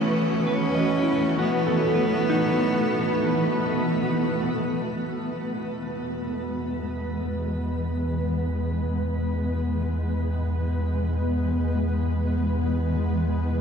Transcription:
Already playing: ambient pad E3 A3 B3 C#4 F#4 B4 C#5, synth drone E3 B3, cello A3, clean electric guitar A4 C#5 D#5
0.47 cello C#4, clean electric guitar B4
0.75 clean electric guitar D#5
1.03 clean electric guitar E4
1.39 cello B3, clean electric guitar F#4
1.67 clean electric guitar A4
1.95 clean electric guitar B4
2.29 clean electric guitar D#4
5.00 sub bass E2, ambient pad G#3
5.98 ambient pad E3

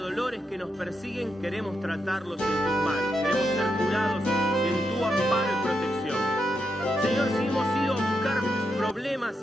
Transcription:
0.48 cello G2
2.37 cello G2, steel-string acoustic guitar G3 D4 A4 B4, accordion A4
2.65 accordion B4
2.85 steel-string acoustic guitar G3 D4 A4 B4, accordion B4
3.13 accordion E5
3.23 accordion D5
3.31 steel-string acoustic guitar A2 F3 A3 C4 F4 A4, accordion C5
3.59 accordion A4
3.78 steel-string acoustic guitar A3 C4 F4, accordion A4
3.82 steel-string acoustic guitar A4
4.25 steel-string acoustic guitar G3 C4 E4 C5, accordion B4
4.53 accordion C5
4.71 steel-string acoustic guitar G3 C4 E4 C5, accordion C5
4.97 steel-string acoustic guitar C4 E4 C5, accordion E5
5.10 accordion D5
5.17 steel-string acoustic guitar F3 G3 C4 G4 A4, accordion C5
5.44 accordion B4
5.62 steel-string acoustic guitar G3 C4 G4 A4, accordion A4
6.09 cello G2, steel-string acoustic guitar G3 D4 G4 C5, accordion A4
6.38 accordion B4
6.55 steel-string acoustic guitar G3 D4 G4 C5
6.60 accordion B4
6.80 steel-string acoustic guitar C5, accordion F5
6.84 steel-string acoustic guitar D4 G4, accordion E5
6.96 accordion D5
7.02 steel-string acoustic guitar A2 E3 A3 C4 E4 B4, accordion C5
7.32 accordion A4
7.49 steel-string acoustic guitar A3 C4 E4 B4, accordion A4
7.97 steel-string acoustic guitar F3 A3 C4 F4 A4, accordion A4
8.23 accordion B4
8.41 steel-string acoustic guitar A3 C4 F4 A4, accordion B4
8.71 accordion C5
8.80 accordion A4

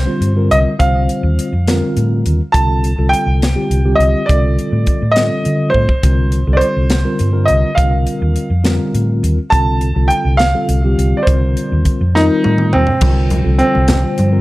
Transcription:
Already playing: grand piano C5
0.06 tine electric piano D3 G3 C4 F4 C5
0.21 fingered electric bass G2, closed hi-hat
0.36 tine electric piano D3 G3 C4 F4 A#4
0.51 fingered electric bass C2, grand piano D#5, closed hi-hat
0.79 fingered electric bass C2, tine electric piano D3 G3 C4 F4 C5, grand piano F5, kick, closed hi-hat
1.09 closed hi-hat
1.23 fingered electric bass D#2
1.39 closed hi-hat
1.52 fingered electric bass F2
1.67 tine electric piano D3 G3 C4 F4 A#4, snare, closed hi-hat
1.97 fingered electric bass A2, closed hi-hat
2.26 fingered electric bass D#2, closed hi-hat
2.52 fingered electric bass C2, tine electric piano D3 G3 C4 F4 A4, grand piano A5, kick, closed hi-hat
2.84 closed hi-hat
2.98 fingered electric bass C2, tine electric piano D3 G3 C4 F4 A4
3.09 grand piano G5
3.13 closed hi-hat
3.26 fingered electric bass C2
3.42 snare, closed hi-hat
3.55 tine electric piano D3 G3 C4 F4 G4
3.70 fingered electric bass C2, closed hi-hat
3.85 tine electric piano D3 G3 C4 F4 G4
3.96 fingered electric bass C2, grand piano D#5
4.00 closed hi-hat
4.26 fingered electric bass C2, tine electric piano D3 G3 C4 F4 A4, grand piano D5, kick
4.30 closed hi-hat
4.59 closed hi-hat
4.72 fingered electric bass A2
4.87 kick, closed hi-hat
5.02 fingered electric bass A2
5.12 grand piano D#5
5.16 tine electric piano D3 G3 C4 F4 A4, snare, closed hi-hat
5.45 fingered electric bass D3, closed hi-hat
5.70 grand piano C5
5.74 fingered electric bass A2, kick
5.89 kick
6.03 fingered electric bass C2, tine electric piano D3 G3 C4 F4 A#4, kick, closed hi-hat
6.32 closed hi-hat
6.47 fingered electric bass C2, tine electric piano D3 G3 C4 F4 A4
6.53 grand piano C5 D5
6.61 closed hi-hat
6.77 fingered electric bass C2
6.90 snare, closed hi-hat
7.04 tine electric piano D3 G3 C4 F4 A#4
7.19 fingered electric bass G2, closed hi-hat
7.32 tine electric piano D3 G3 C4 F4 A#4
7.46 fingered electric bass C2, grand piano D#5, closed hi-hat
7.75 fingered electric bass C2, tine electric piano D3 G3 C4 F4 A#4, grand piano F5, kick, closed hi-hat
8.07 closed hi-hat
8.22 fingered electric bass D#2
8.36 closed hi-hat
8.50 fingered electric bass F2
8.63 tine electric piano D3 G3 C4 F4 A#4, snare, closed hi-hat
8.94 fingered electric bass A2, closed hi-hat
9.23 fingered electric bass D#2, closed hi-hat
9.50 fingered electric bass C2, tine electric piano D3 G3 C4 F4 A4, grand piano A5, kick, closed hi-hat
9.81 closed hi-hat
9.96 fingered electric bass C2, tine electric piano D3 G3 C4 F4 A4
10.08 grand piano G5, closed hi-hat
10.25 fingered electric bass C2
10.37 grand piano F5, snare, closed hi-hat
10.54 tine electric piano D3 G3 C4 F4 A4
10.69 fingered electric bass C2, closed hi-hat
10.84 tine electric piano D3 G3 C4 F4 G4
10.98 fingered electric bass C2, closed hi-hat
11.17 grand piano D5
11.23 tine electric piano D3 G3, grand piano C5
11.27 fingered electric bass C2, tine electric piano C4 F4 A#4, kick, closed hi-hat
11.57 closed hi-hat
11.72 fingered electric bass D#2
11.85 kick, closed hi-hat
12.01 fingered electric bass F2
12.15 tine electric piano D#3 G3 C4 F4 A#4, grand piano D#4, snare
12.44 fingered electric bass A2, high tom
12.58 mid tom
12.73 fingered electric bass D#2, grand piano C4, mid tom
12.87 floor tom
13.01 fingered electric bass C2, tine electric piano D3 G3 C4 F4 A#4, kick, crash, muted conga
13.30 closed hi-hat, high conga, low conga
13.44 fingered electric bass C2, tine electric piano D3 G3 C4 F4 A4
13.59 grand piano C4, closed hi-hat
13.75 fingered electric bass C2, high conga, low conga
13.88 snare, closed hi-hat, muted conga, low conga
14.03 tine electric piano D3 G3 C4 F4 C5
14.18 fingered electric bass G2, closed hi-hat, high conga, low conga
14.32 tine electric piano D3 G3 C4 F4 A#4

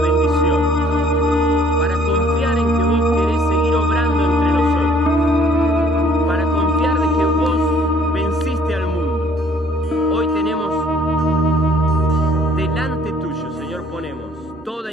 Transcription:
Already playing: synth drone D#2, duduk D#4, ambient pad A#4 D#6, synth texture D#6
0.24 duduk D4
1.21 duduk D4
2.17 duduk A#3
3.13 duduk D#4
4.10 duduk D4
4.59 synth bell A#4
5.06 synth bell D4, duduk E4
6.04 duduk D#4
9.91 synth drone D#2 D#3, ambient pad A#3, synth bell D#4, duduk D#4
10.21 ambient pad A#4

